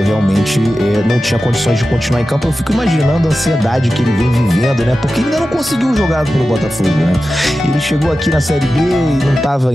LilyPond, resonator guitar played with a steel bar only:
\new Staff \with { instrumentName = "Resonator guitar played with a steel bar" } { \time 4/4 \key g \major \tempo 4 = 203 d''8 r2 fis'8 a'8 d''8 | b'8 d''8 fis''8 e''8 d''4.~ d''16 r16 | r4. fis''8 e''8 g'8 c''8 e''8 | d''8 c''8 b'8 a'8 b'8 c''8 d''8 ees''8 |
cis''8 b'8 a'8 g'4 r8 cis''4 | d''8 r4. cis''4 d''8 r8 | r8 e''4 fis''8 d''4 c''8 d''8 | r8 fis''4 g''8 e''4 d''8 e''8 | }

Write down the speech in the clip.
realmente é, não tinha condições de continuar em campo. Eu fico imaginando a ansiedade que ele vem vivendo, né? Porque ele ainda não conseguiu jogar pelo Botafogo, né? Ele chegou aqui na Série B e não estava